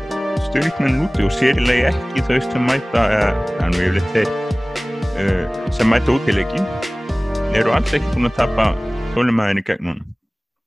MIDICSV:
0, 0, Header, 1, 5, 480
1, 0, Start_track
1, 0, Key_signature, -2, "major"
1, 0, Tempo, 517241
1, 1063, Time_signature, 4, 2, 24, 8
1, 8512, End_track
2, 0, Start_track
2, 0, Title_t, "Tine electric piano"
2, 0, Program_c, 0, 4
2, 100, Note_on_c, 0, 55, 84
2, 102, Note_on_c, 0, 63, 79
2, 105, Note_on_c, 0, 74, 96
2, 343, Note_on_c, 0, 79, 74
2, 558, Note_off_c, 0, 55, 0
2, 559, Note_off_c, 0, 63, 0
2, 561, Note_off_c, 0, 74, 0
2, 566, Note_off_c, 0, 79, 0
2, 583, Note_on_c, 0, 77, 74
2, 806, Note_off_c, 0, 77, 0
2, 820, Note_on_c, 0, 55, 74
2, 823, Note_on_c, 0, 63, 68
2, 823, Note_on_c, 0, 75, 70
2, 825, Note_on_c, 0, 77, 80
2, 974, Note_off_c, 0, 55, 0
2, 975, Note_off_c, 0, 63, 0
2, 976, Note_off_c, 0, 77, 0
2, 1046, Note_off_c, 0, 75, 0
2, 1061, Note_on_c, 0, 58, 82
2, 1063, Note_on_c, 0, 67, 75
2, 1066, Note_on_c, 0, 77, 94
2, 1671, Note_off_c, 0, 58, 0
2, 1672, Note_off_c, 0, 67, 0
2, 1673, Note_off_c, 0, 77, 0
2, 2020, Note_on_c, 0, 58, 84
2, 2022, Note_on_c, 0, 67, 78
2, 2024, Note_on_c, 0, 77, 94
2, 2478, Note_off_c, 0, 58, 0
2, 2479, Note_off_c, 0, 67, 0
2, 2480, Note_off_c, 0, 77, 0
2, 2740, Note_on_c, 0, 58, 76
2, 2742, Note_on_c, 0, 67, 68
2, 2745, Note_on_c, 0, 77, 84
2, 2894, Note_off_c, 0, 58, 0
2, 2895, Note_off_c, 0, 67, 0
2, 2896, Note_off_c, 0, 77, 0
2, 2980, Note_on_c, 0, 58, 82
2, 2982, Note_on_c, 0, 69, 78
2, 2985, Note_on_c, 0, 74, 89
2, 3591, Note_off_c, 0, 58, 0
2, 3592, Note_off_c, 0, 69, 0
2, 3593, Note_off_c, 0, 74, 0
2, 3940, Note_on_c, 0, 58, 84
2, 3943, Note_on_c, 0, 69, 75
2, 3945, Note_on_c, 0, 74, 94
2, 4398, Note_off_c, 0, 58, 0
2, 4399, Note_off_c, 0, 69, 0
2, 4401, Note_off_c, 0, 74, 0
2, 4661, Note_on_c, 0, 58, 75
2, 4663, Note_on_c, 0, 69, 68
2, 4666, Note_on_c, 0, 74, 84
2, 4814, Note_off_c, 0, 58, 0
2, 4815, Note_off_c, 0, 69, 0
2, 4817, Note_off_c, 0, 74, 0
2, 4900, Note_on_c, 0, 58, 81
2, 4903, Note_on_c, 0, 65, 73
2, 4905, Note_on_c, 0, 75, 96
2, 5511, Note_off_c, 0, 58, 0
2, 5512, Note_off_c, 0, 65, 0
2, 5513, Note_off_c, 0, 75, 0
2, 5860, Note_on_c, 0, 58, 86
2, 5863, Note_on_c, 0, 65, 80
2, 5865, Note_on_c, 0, 75, 96
2, 6318, Note_off_c, 0, 58, 0
2, 6320, Note_off_c, 0, 65, 0
2, 6321, Note_off_c, 0, 75, 0
2, 6580, Note_on_c, 0, 55, 89
2, 6583, Note_on_c, 0, 63, 76
2, 6585, Note_on_c, 0, 74, 96
2, 7349, Note_off_c, 0, 55, 0
2, 7351, Note_off_c, 0, 63, 0
2, 7352, Note_off_c, 0, 74, 0
2, 7780, Note_on_c, 0, 57, 89
2, 7782, Note_on_c, 0, 65, 79
2, 7785, Note_on_c, 0, 75, 93
2, 8238, Note_off_c, 0, 57, 0
2, 8239, Note_off_c, 0, 65, 0
2, 8241, Note_off_c, 0, 75, 0
2, 8512, End_track
3, 0, Start_track
3, 0, Title_t, "Supersaw synth"
3, 0, Program_c, 1, 81
3, 0, Note_on_c, 1, 51, 78
3, 0, Note_on_c, 1, 67, 86
3, 0, Note_on_c, 1, 74, 68
3, 1026, Note_off_c, 1, 51, 0
3, 1042, Note_off_c, 1, 67, 0
3, 1042, Note_off_c, 1, 74, 0
3, 1064, Note_on_c, 1, 53, 79
3, 1064, Note_on_c, 1, 58, 72
3, 1065, Note_on_c, 1, 67, 84
3, 2964, Note_off_c, 1, 53, 0
3, 2964, Note_off_c, 1, 67, 0
3, 2983, Note_on_c, 1, 50, 81
3, 2983, Note_on_c, 1, 69, 88
3, 4883, Note_off_c, 1, 69, 0
3, 4884, Note_off_c, 1, 50, 0
3, 4904, Note_on_c, 1, 51, 81
3, 4904, Note_on_c, 1, 65, 85
3, 6546, Note_off_c, 1, 58, 0
3, 6566, Note_off_c, 1, 51, 0
3, 6566, Note_off_c, 1, 65, 0
3, 6584, Note_on_c, 1, 51, 79
3, 6584, Note_on_c, 1, 67, 87
3, 6584, Note_on_c, 1, 74, 68
3, 7771, Note_off_c, 1, 51, 0
3, 7771, Note_off_c, 1, 67, 0
3, 7771, Note_off_c, 1, 74, 0
3, 7784, Note_on_c, 1, 51, 76
3, 7784, Note_on_c, 1, 57, 68
3, 7784, Note_on_c, 1, 65, 85
3, 8512, Note_off_c, 1, 51, 0
3, 8512, Note_off_c, 1, 57, 0
3, 8512, Note_off_c, 1, 65, 0
3, 8512, End_track
4, 0, Start_track
4, 0, Title_t, "FM bass"
4, 0, Program_c, 2, 39
4, 1063, Note_on_c, 2, 31, 108
4, 1236, Note_off_c, 2, 31, 0
4, 1423, Note_on_c, 2, 31, 91
4, 1596, Note_off_c, 2, 31, 0
4, 1662, Note_on_c, 2, 38, 90
4, 1836, Note_off_c, 2, 38, 0
4, 2983, Note_on_c, 2, 34, 114
4, 3156, Note_off_c, 2, 34, 0
4, 3343, Note_on_c, 2, 34, 89
4, 3516, Note_off_c, 2, 34, 0
4, 3582, Note_on_c, 2, 41, 88
4, 3756, Note_off_c, 2, 41, 0
4, 4903, Note_on_c, 2, 29, 110
4, 5076, Note_off_c, 2, 29, 0
4, 5263, Note_on_c, 2, 29, 89
4, 5436, Note_off_c, 2, 29, 0
4, 5503, Note_on_c, 2, 36, 88
4, 5676, Note_off_c, 2, 36, 0
4, 6583, Note_on_c, 2, 31, 106
4, 7016, Note_off_c, 2, 31, 0
4, 7183, Note_on_c, 2, 31, 92
4, 7356, Note_off_c, 2, 31, 0
4, 7423, Note_on_c, 2, 34, 90
4, 7596, Note_off_c, 2, 34, 0
4, 7783, Note_on_c, 2, 29, 109
4, 8476, Note_off_c, 2, 29, 0
4, 8512, End_track
5, 0, Start_track
5, 0, Title_t, "Drums"
5, 103, Note_on_c, 9, 42, 93
5, 196, Note_off_c, 9, 42, 0
5, 342, Note_on_c, 9, 36, 98
5, 342, Note_on_c, 9, 42, 88
5, 435, Note_off_c, 9, 36, 0
5, 435, Note_off_c, 9, 42, 0
5, 574, Note_on_c, 9, 38, 92
5, 581, Note_on_c, 9, 39, 107
5, 582, Note_on_c, 9, 42, 107
5, 667, Note_off_c, 9, 38, 0
5, 674, Note_off_c, 9, 39, 0
5, 675, Note_off_c, 9, 42, 0
5, 820, Note_on_c, 9, 46, 70
5, 823, Note_on_c, 9, 36, 87
5, 913, Note_off_c, 9, 46, 0
5, 916, Note_off_c, 9, 36, 0
5, 1062, Note_on_c, 9, 42, 93
5, 1063, Note_on_c, 9, 36, 106
5, 1155, Note_off_c, 9, 42, 0
5, 1156, Note_off_c, 9, 36, 0
5, 1303, Note_on_c, 9, 42, 66
5, 1395, Note_off_c, 9, 42, 0
5, 1423, Note_on_c, 9, 36, 93
5, 1516, Note_off_c, 9, 36, 0
5, 1537, Note_on_c, 9, 38, 91
5, 1542, Note_on_c, 9, 42, 82
5, 1544, Note_on_c, 9, 39, 109
5, 1629, Note_off_c, 9, 38, 0
5, 1634, Note_off_c, 9, 42, 0
5, 1636, Note_off_c, 9, 39, 0
5, 1783, Note_on_c, 9, 42, 70
5, 1876, Note_off_c, 9, 42, 0
5, 2021, Note_on_c, 9, 36, 91
5, 2023, Note_on_c, 9, 42, 91
5, 2114, Note_off_c, 9, 36, 0
5, 2116, Note_off_c, 9, 42, 0
5, 2262, Note_on_c, 9, 42, 92
5, 2355, Note_off_c, 9, 42, 0
5, 2494, Note_on_c, 9, 38, 90
5, 2501, Note_on_c, 9, 39, 115
5, 2502, Note_on_c, 9, 42, 104
5, 2587, Note_off_c, 9, 38, 0
5, 2594, Note_off_c, 9, 39, 0
5, 2595, Note_off_c, 9, 42, 0
5, 2740, Note_on_c, 9, 46, 67
5, 2743, Note_on_c, 9, 36, 86
5, 2833, Note_off_c, 9, 46, 0
5, 2836, Note_off_c, 9, 36, 0
5, 2982, Note_on_c, 9, 42, 94
5, 3075, Note_off_c, 9, 42, 0
5, 3223, Note_on_c, 9, 42, 64
5, 3315, Note_off_c, 9, 42, 0
5, 3343, Note_on_c, 9, 36, 93
5, 3436, Note_off_c, 9, 36, 0
5, 3457, Note_on_c, 9, 38, 88
5, 3462, Note_on_c, 9, 42, 82
5, 3464, Note_on_c, 9, 39, 111
5, 3550, Note_off_c, 9, 38, 0
5, 3555, Note_off_c, 9, 42, 0
5, 3557, Note_off_c, 9, 39, 0
5, 3704, Note_on_c, 9, 42, 70
5, 3797, Note_off_c, 9, 42, 0
5, 3943, Note_on_c, 9, 42, 98
5, 4036, Note_off_c, 9, 42, 0
5, 4182, Note_on_c, 9, 36, 95
5, 4182, Note_on_c, 9, 42, 88
5, 4275, Note_off_c, 9, 36, 0
5, 4275, Note_off_c, 9, 42, 0
5, 4415, Note_on_c, 9, 38, 95
5, 4422, Note_on_c, 9, 39, 115
5, 4423, Note_on_c, 9, 42, 102
5, 4508, Note_off_c, 9, 38, 0
5, 4515, Note_off_c, 9, 39, 0
5, 4516, Note_off_c, 9, 42, 0
5, 4662, Note_on_c, 9, 46, 69
5, 4664, Note_on_c, 9, 36, 86
5, 4754, Note_off_c, 9, 46, 0
5, 4756, Note_off_c, 9, 36, 0
5, 4902, Note_on_c, 9, 42, 92
5, 4903, Note_on_c, 9, 36, 110
5, 4995, Note_off_c, 9, 42, 0
5, 4996, Note_off_c, 9, 36, 0
5, 5143, Note_on_c, 9, 42, 65
5, 5236, Note_off_c, 9, 42, 0
5, 5263, Note_on_c, 9, 36, 92
5, 5356, Note_off_c, 9, 36, 0
5, 5377, Note_on_c, 9, 38, 87
5, 5382, Note_on_c, 9, 42, 83
5, 5384, Note_on_c, 9, 39, 115
5, 5470, Note_off_c, 9, 38, 0
5, 5475, Note_off_c, 9, 42, 0
5, 5477, Note_off_c, 9, 39, 0
5, 5623, Note_on_c, 9, 42, 68
5, 5716, Note_off_c, 9, 42, 0
5, 5861, Note_on_c, 9, 36, 89
5, 5863, Note_on_c, 9, 42, 91
5, 5954, Note_off_c, 9, 36, 0
5, 5956, Note_off_c, 9, 42, 0
5, 6102, Note_on_c, 9, 42, 86
5, 6194, Note_off_c, 9, 42, 0
5, 6334, Note_on_c, 9, 38, 89
5, 6341, Note_on_c, 9, 39, 113
5, 6342, Note_on_c, 9, 42, 102
5, 6427, Note_off_c, 9, 38, 0
5, 6434, Note_off_c, 9, 39, 0
5, 6435, Note_off_c, 9, 42, 0
5, 6580, Note_on_c, 9, 46, 68
5, 6583, Note_on_c, 9, 36, 83
5, 6673, Note_off_c, 9, 46, 0
5, 6676, Note_off_c, 9, 36, 0
5, 6822, Note_on_c, 9, 42, 91
5, 6915, Note_off_c, 9, 42, 0
5, 7063, Note_on_c, 9, 42, 62
5, 7156, Note_off_c, 9, 42, 0
5, 7183, Note_on_c, 9, 36, 92
5, 7276, Note_off_c, 9, 36, 0
5, 7296, Note_on_c, 9, 38, 88
5, 7301, Note_on_c, 9, 42, 77
5, 7303, Note_on_c, 9, 39, 115
5, 7389, Note_off_c, 9, 38, 0
5, 7394, Note_off_c, 9, 42, 0
5, 7396, Note_off_c, 9, 39, 0
5, 7543, Note_on_c, 9, 42, 70
5, 7544, Note_on_c, 9, 36, 97
5, 7635, Note_off_c, 9, 42, 0
5, 7637, Note_off_c, 9, 36, 0
5, 7783, Note_on_c, 9, 42, 91
5, 7876, Note_off_c, 9, 42, 0
5, 8022, Note_on_c, 9, 36, 95
5, 8022, Note_on_c, 9, 42, 88
5, 8114, Note_off_c, 9, 42, 0
5, 8115, Note_off_c, 9, 36, 0
5, 8512, End_track
0, 0, End_of_file